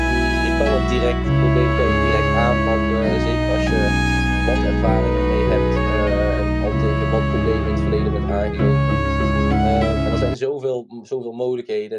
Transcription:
Already playing: B1 G#3 E4 B4 G#5
0.08 B2
0.66 F#4 E5
1.26 C#2 E4 G#4 C#5
1.86 G#2 G#4
2.47 E4
3.05 B1 D#4 D#5
3.37 D#4
3.66 B2 C#4 G#5
4.28 B3
4.55 G#4
4.85 B1 F#3 A3 D#4 B4
5.17 F#4
5.46 F#2 G#4
5.77 C#5
6.08 F#4 D#5
6.40 D#4
6.71 C#2 E3 E4 G#4 C#5
7.34 G#2 G#4
7.67 E4
7.98 F#4
8.29 G#4
8.59 C#2 G#3 C#4 E4 G#4 C#5
8.75 G#4
8.90 G#2 G#3 E4
9.05 C#4
9.20 G#3 E4 C#5
9.35 G#4
9.51 G#2 G#3 C#4 E4 F#5
9.66 G#4
9.81 G#3 E4 E5
9.96 C#4
10.12 G#2 G#3 E4
10.27 G#4

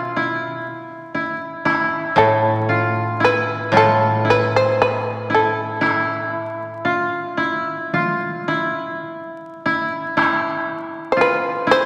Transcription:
Already playing: B2 E4 F4
0.16 E4
1.14 E4
1.65 E4, taiko rim
2.16 A2 A4
2.69 F4
2.85 F4
3.20 E4
3.24 B4
3.72 A2 F4, taiko high
3.77 A4
4.25 E4
4.30 B4
4.56 C5
4.82 B4
5.30 E4
5.35 A4
5.81 E4, taiko rim
6.85 F4
7.37 E4
7.94 F4, taiko high
8.48 E4
9.66 E4
10.17 E4, taiko rim
11.12 C5
11.17 F4
11.21 B4
11.67 E4
11.71 C5

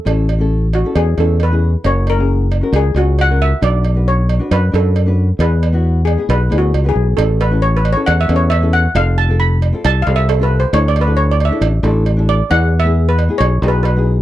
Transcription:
0.05 A1 C#4 E4 A4, cowbell
0.29 cowbell
0.38 C#4 E4 A4
0.73 F#4, cowbell
0.84 C#4 E4 A4
0.95 E2 G#4, cowbell
1.17 E2 C#4 E4 A4, cowbell
1.40 B4, cowbell
1.51 C#4 E4 G#4
1.84 F#1 C#4 F#4 A#4 C#5, cowbell
2.07 A#4, cowbell
2.18 C#4 F#4 G#4
2.52 cowbell
2.61 C#4 F#4 A#4
2.72 C#2 G#4, cowbell
2.94 C#2 C#4 F#4 C#5, cowbell
3.19 F#5, cowbell
3.29 C#4 F#4 A#4
3.42 E5
3.61 B1 D4 F#4 B4 D5, cowbell
3.85 cowbell
3.95 D4 F#4 B4
4.08 C#5
4.29 cowbell
4.39 D4 F#4 B4
4.51 F#2 B4, cowbell
4.72 F#2 D4 F#4 A4 B4, cowbell
4.96 cowbell
5.06 D4 F#4 B4
5.39 E2 B3 E4 G#4 B4, cowbell
5.63 cowbell
5.72 B3 E4 F#4
6.05 G#4, cowbell
6.17 B3 E4 G#4
6.29 B1 B4, cowbell
6.50 D2 B3 E4 G#4, cowbell
6.58 F#4
6.74 C#2, cowbell
6.84 B3 E4 B4
6.89 G#4
6.96 B1
7.17 A1 C#4 E4 A4, cowbell
7.41 B4, cowbell
7.51 C#4 E4 A4
7.62 C#5
7.77 B4
7.85 cowbell
7.93 C#4 E4 C#5
7.97 A4
8.06 E2 F#5, cowbell
8.21 E5
8.28 E2 C#4 E4 A4, cowbell
8.36 C#5
8.50 E5, cowbell
8.61 C#4 E4 A4
8.73 F#5
8.94 F1 C4 F4 A4 F5, cowbell
9.18 A5
9.29 C4 F4 A4
9.40 B5
9.62 cowbell
9.73 C4 F4 A4
9.85 C2 A5, cowbell
10.02 C4 F5
10.06 C2 F4 A4, cowbell
10.16 E5
10.29 A4, cowbell
10.40 C4 F4 A4 B4
10.60 C5
10.73 D2 D4 E4 A4 C#5, cowbell
10.88 D5
10.96 cowbell
11.01 B4
11.06 D4 E4 A4
11.17 C#5
11.31 D5
11.40 cowbell
11.45 E5
11.50 D4 E4 A4
11.61 A1, cowbell
11.83 A1 D4 E4 A4, cowbell
12.06 cowbell
12.17 D4 E4 A4
12.29 D5
12.49 E2 B3 E4 G#4 F#5, cowbell
12.80 E5
12.84 B3 E4 G#4
13.09 B4
13.19 cowbell
13.28 B3 E4 G#4
13.38 B1 C#5, cowbell
13.62 B1 B3 E4 G#4, cowbell
13.68 B4
13.83 B4, cowbell
13.96 B3 E4 G#4

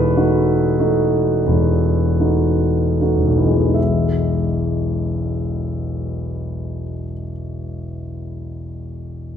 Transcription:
Already playing: E1 E2 A3 D#4 F#4 A4 B4
0.17 A3 D#4 F#4
0.79 A3 D#4 F#4
1.47 E1 E2
2.20 A3 D#4 F#4
3.01 A3 D#4 F#4
3.17 E1
3.27 B1
3.37 E3
3.46 G#3
3.57 B3
3.66 E4
3.74 E5

